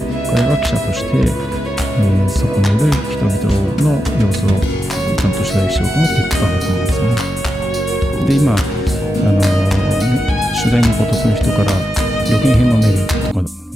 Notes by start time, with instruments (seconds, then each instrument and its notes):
Already playing: fretless electric bass C#2
0.08 steel-string acoustic guitar C#3 G#3 B3 E4 B4, violin E5
0.37 steel-string acoustic guitar G#3 B3 E4 B4, clap
0.65 steel-string acoustic guitar C#3 G#3 B3 E4 B4, kick, clap
0.94 steel-string acoustic guitar G#3 B3 E4 B4, violin C#5
1.08 steel-string acoustic guitar B3 E4 B4
1.23 fretless electric bass C#2, violin B4, kick
1.36 steel-string acoustic guitar B3 E4 B4
1.50 steel-string acoustic guitar G#3 B3 E4 B4
1.65 steel-string acoustic guitar B3 E4 B4, violin C#5
1.79 steel-string acoustic guitar C#3 G#3 B3 E4 B4, kick, clap
2.07 fretless electric bass B1, steel-string acoustic guitar G#3 B3 E4 B4, violin B4
2.35 fretless electric bass C#2, steel-string acoustic guitar C#3 G#3 B3 E4 B4, kick
2.63 steel-string acoustic guitar G#3 B3 E4 B4, clap
2.92 steel-string acoustic guitar C#3 G#3 B3 E4 B4, kick, clap
3.19 steel-string acoustic guitar G#3 B3 E4 B4
3.34 steel-string acoustic guitar B3 E4 B4
3.49 fretless electric bass C#2, kick, snare
3.62 steel-string acoustic guitar B3 E4 B4
3.77 steel-string acoustic guitar G#3 B3 E4 B4, high tom
3.91 steel-string acoustic guitar B3 E4 B4
4.04 steel-string acoustic guitar C#3 G#3 B3 E4 B4, kick, clap, mid tom
4.20 mid tom
4.33 fretless electric bass E1, steel-string acoustic guitar G#3 B3 E4 B4, floor tom
4.48 floor tom
4.61 fretless electric bass F#1, steel-string acoustic guitar F#3 C#4 F#4 A#4, kick, crash
4.89 steel-string acoustic guitar F#3 C#4 F#4 A#4, violin C#5, clap, tambourine
5.19 fretless electric bass F#1, steel-string acoustic guitar F#3 C#4 F#4 A#4, violin C#5, kick, clap
5.47 steel-string acoustic guitar F#3 C#4 F#4 A#4, violin E5, tambourine
5.61 steel-string acoustic guitar C#4 F#4 A#4
5.75 fretless electric bass F#1, violin F#5, kick
6.03 steel-string acoustic guitar F#3 C#4 F#4 A#4, tambourine
6.31 fretless electric bass E1, steel-string acoustic guitar F#3 C#4 F#4 A#4, violin D#5, kick, clap
6.46 steel-string acoustic guitar C#4 F#4 A#4
6.59 fretless electric bass E1, steel-string acoustic guitar F#3 C#4 F#4 A#4, tambourine
6.74 steel-string acoustic guitar C#4 F#4 A#4
6.88 fretless electric bass F#1, steel-string acoustic guitar F#3 C#4 F#4 A#4, violin C#5, kick
7.15 steel-string acoustic guitar F#3 C#4 F#4 A#4, clap, tambourine
7.20 violin C#5
7.45 fretless electric bass F#1, steel-string acoustic guitar F#3 C#4 F#4 A#4, kick, clap
7.73 steel-string acoustic guitar F#3 C#4 F#4 A#4, tambourine
7.87 steel-string acoustic guitar C#4 F#4 A#4
8.02 fretless electric bass F#1, kick
8.29 steel-string acoustic guitar F#3 C#4 F#4 A#4, tambourine
8.58 fretless electric bass E1, steel-string acoustic guitar F#3 C#4 F#4 A#4, kick, clap
8.72 steel-string acoustic guitar C#4 F#4 A#4
8.85 fretless electric bass G#1, steel-string acoustic guitar G#3 B3 D#4 A#4, kick, tambourine
9.00 steel-string acoustic guitar G#3 B3 D#4 A#4
9.14 steel-string acoustic guitar G#2 D#3 G#3 B3 D#4 A#4
9.42 steel-string acoustic guitar G#3 B3 D#4 A#4, violin D#5, clap, tambourine
9.70 fretless electric bass G#1, steel-string acoustic guitar G#2 D#3 G#3 B3 D#4 A#4, violin D#5, kick, clap
9.98 steel-string acoustic guitar G#3 B3 A#4, violin F#5, tambourine
10.12 steel-string acoustic guitar G#3 B3 D#4 A#4
10.28 fretless electric bass G#1, violin G#5, kick
10.55 steel-string acoustic guitar G#3 B3 D#4 A#4, violin F#5, tambourine
10.83 fretless electric bass G#1, steel-string acoustic guitar G#2 D#3 G#3 B3 D#4 A#4, violin E5, kick, clap
10.98 steel-string acoustic guitar G#3 B3 D#4 A#4
11.12 fretless electric bass F#1, steel-string acoustic guitar G#3 B3 D#4 A#4, tambourine
11.27 steel-string acoustic guitar G#3 B3 D#4 A#4
11.41 fretless electric bass G#1, steel-string acoustic guitar G#2 D#3 G#3 B3 D#4 A#4, violin D#5, kick
11.68 steel-string acoustic guitar G#3 B3 D#4 A#4, violin D#5, clap, tambourine
11.97 fretless electric bass G#1, steel-string acoustic guitar G#2 D#3 G#3 B3 D#4 A#4, kick, clap
12.24 steel-string acoustic guitar G#3 B3 D#4 A#4, tambourine
12.39 steel-string acoustic guitar G#3 B3 D#4 A#4
12.54 fretless electric bass G#1, kick
12.82 steel-string acoustic guitar G#3 B3 D#4 A#4, tambourine
13.10 fretless electric bass F#1, steel-string acoustic guitar G#2 D#3 G#3 B3 D#4 A#4, kick, clap
13.24 steel-string acoustic guitar G#3 B3 D#4 A#4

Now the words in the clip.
彼は記者として、えー、そこにいる人々の様子をちゃんと取材しようと思って行ったんだと思うんですよね。で今あの取材に行こうとする人から旅券返納命令とか